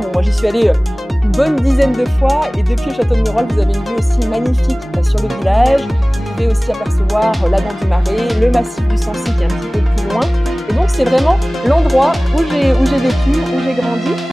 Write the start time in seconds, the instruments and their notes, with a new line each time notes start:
Already playing: analog synth pad D#3 G#3 F4, riser
0.02 synth pluck F4, closed hi-hat
0.14 analog polysynth G#3 G#4, synth pluck G#4, kick, closed hi-hat
0.26 synth pluck C5
0.38 synth pluck F5, open hi-hat
0.50 analog polysynth F3 F4, synth pluck F4, closed hi-hat
0.62 synth pluck D#4, kick, closed hi-hat
0.74 analog polysynth F#3 F#4, synth pluck F4, closed hi-hat
0.86 synth pluck G#4, open hi-hat
0.98 analog polysynth F3 F4, synth pluck C5, closed hi-hat
1.10 analog synth pad A#3 F#4, synth pluck A#5, kick, closed hi-hat
1.22 analog polysynth D#3 D#4, synth pluck F#4
1.34 synth pluck D#4, open hi-hat
1.46 synth stab D#3 A#3 D#4, synth pluck F#4, closed hi-hat
1.58 analog polysynth F3 F4, synth pluck A#4, kick, closed hi-hat
1.70 synth pluck D#5, closed hi-hat
1.82 synth stab D#3 A#3 D#4, synth pluck A#5, open hi-hat
1.94 analog polysynth F#3 F#4, synth pluck F#4, closed hi-hat
2.06 synth pluck D#4, kick, closed hi-hat
2.18 synth pluck F#4
2.30 synth pluck A#4, open hi-hat
2.42 synth pluck D#5, closed hi-hat
2.54 synth pluck A#5, kick, closed hi-hat
2.66 synth pluck F#4, closed hi-hat
2.78 synth pluck D#4, open hi-hat
2.90 synth pluck F#4, closed hi-hat
3.02 analog polysynth D#3 D#4, analog synth pad G#3 F4, synth pluck G#4, kick, closed hi-hat
3.14 synth pluck C5
3.26 synth pluck F5, open hi-hat
3.38 synth stab F3 C4 F4, synth pluck F4, closed hi-hat
3.50 analog polysynth D#3 D#4, synth pluck D#4, kick, closed hi-hat
3.62 synth pluck F4, closed hi-hat
3.74 synth pluck G#4, open hi-hat
3.86 synth pluck C5, closed hi-hat
3.98 analog polysynth F3 F4, synth pluck F5, kick, closed hi-hat
4.10 synth pluck F4
4.22 synth pluck D#4, open hi-hat
4.34 analog polysynth D#3 D#4, synth pluck F4, closed hi-hat
4.46 synth pluck G#4, kick, closed hi-hat
4.58 analog polysynth F3 F4, synth pluck C5, closed hi-hat
4.70 synth pluck F5, open hi-hat
4.82 analog polysynth D#3 D#4, synth pluck F4, closed hi-hat
4.94 analog synth pad C#3 A#3 G#4, synth pluck F4, kick, closed hi-hat
5.06 analog polysynth C3 C4, synth pluck G#4
5.18 synth pluck A#4, open hi-hat
5.30 synth stab A#3 F4 A#4, synth pluck C#5, closed hi-hat
5.42 analog polysynth A#2 A#3, synth pluck G#5, kick, closed hi-hat
5.54 synth pluck G#4, closed hi-hat
5.66 synth stab A#3 F4 A#4, synth pluck F4, open hi-hat
5.78 analog polysynth G#2 G#3, synth pluck G#4, closed hi-hat
5.90 synth pluck A#4, kick, closed hi-hat
6.02 synth pluck C#5
6.14 synth pluck G#5, open hi-hat
6.26 synth pluck G#4, closed hi-hat
6.38 synth pluck F4, kick, closed hi-hat
6.50 synth pluck G#4, closed hi-hat
6.62 synth pluck A#4, open hi-hat
6.74 synth pluck C#5, closed hi-hat
6.86 analog synth pad D#3 G#3 F4, analog polysynth F3 F4, synth pluck D#4, kick, cross-stick, closed hi-hat
6.98 synth pluck F4
7.10 synth pluck G#4, cross-stick, open hi-hat
7.22 synth stab F3 C4 F4, synth pluck C5, closed hi-hat
7.34 analog polysynth F3 F4, synth pluck F5, kick, snare, closed hi-hat
7.46 synth pluck C5, cross-stick, closed hi-hat
7.58 synth stab F3 C4 F4, synth pluck D#4, open hi-hat
7.70 synth pluck F4, cross-stick, closed hi-hat
7.82 analog polysynth F3 F4, synth pluck D#4, kick, closed hi-hat
7.94 synth pluck F4
8.06 synth pluck G#4, cross-stick, open hi-hat
8.18 synth stab F3 C4 F4, synth pluck C5, closed hi-hat
8.30 analog polysynth F3 F4, synth pluck F5, kick, cross-stick, snare, closed hi-hat
8.42 synth pluck C5, closed hi-hat
8.54 synth stab F3 C4 F4, synth pluck D#4, open hi-hat
8.66 synth pluck F4, cross-stick, closed hi-hat
8.78 analog polysynth F3 F4, analog synth pad A#3, synth pluck D#4, kick, closed hi-hat
8.90 synth pluck F4, cross-stick
9.02 synth pluck G#4, open hi-hat
9.14 synth stab F3 C4 F4, synth pluck C5, closed hi-hat
9.26 analog polysynth F3 F4, synth pluck F5, kick, cross-stick, snare, closed hi-hat
9.38 synth pluck C5, closed hi-hat
9.50 synth stab F3 C4 F4, synth pluck D#4, cross-stick, open hi-hat
9.62 synth pluck F4, closed hi-hat
9.74 analog polysynth F3 F4, synth pluck D#4, kick, closed hi-hat
9.86 synth pluck F4, cross-stick
9.98 synth pluck G#4, open hi-hat
10.10 synth stab F3 C4 F4, synth pluck C5, cross-stick, closed hi-hat
10.22 analog polysynth F3 F4, synth pluck F5, kick, snare, closed hi-hat
10.34 synth pluck C5, closed hi-hat
10.46 synth stab F3 C4 F4, synth pluck D#4, cross-stick, open hi-hat
10.58 synth pluck F4, closed hi-hat
10.70 analog polysynth F3 F4, analog synth pad G#3 F4, synth pluck D#4, kick, cross-stick, closed hi-hat
10.82 synth pluck F4
10.94 synth pluck G#4, open hi-hat
11.06 synth stab F3 C4 F4, synth pluck C5, cross-stick, closed hi-hat
11.18 analog polysynth F3 F4, synth pluck D#4, kick, snare, closed hi-hat
11.30 synth pluck F4, cross-stick, closed hi-hat
11.42 synth pluck G#4, open hi-hat
11.54 synth stab F3 C4 F4, synth pluck C5, closed hi-hat
11.66 analog polysynth F3 F4, synth pluck D#4, kick, cross-stick, closed hi-hat
11.78 synth pluck F4
11.90 synth pluck G#4, cross-stick, open hi-hat
12.02 synth stab F3 C4 F4, synth pluck C5, closed hi-hat
12.14 analog polysynth F3 F4, synth pluck D#4, kick, snare, closed hi-hat
12.26 synth pluck F4, cross-stick, closed hi-hat
12.38 synth pluck G#4, open hi-hat
12.50 synth stab F3 C4 F4, synth pluck C5, cross-stick, closed hi-hat
12.62 analog synth pad C#3 A#3 G#4, analog polysynth F3 F4, synth stab F3 C4 F4, synth pluck D#4, kick, closed hi-hat
12.74 synth pluck F4, closed hi-hat
12.86 analog polysynth F3 F4, synth stab F3 C4 F4, synth pluck D#4, cross-stick, open hi-hat
12.98 synth pluck F4, closed hi-hat
13.10 analog polysynth F3 F4, synth stab F3 C4 F4, synth pluck D#4, kick, cross-stick, snare, closed hi-hat
13.22 synth pluck F4, closed hi-hat
13.34 analog polysynth F3 F4, synth stab F3 C4 F4, synth pluck D#4, open hi-hat
13.46 synth pluck F4, cross-stick, closed hi-hat
13.58 synth stab F3 C4 F4
13.82 synth stab F3 C4 F4
14.06 synth stab F3 C4 F4, snare
14.18 snare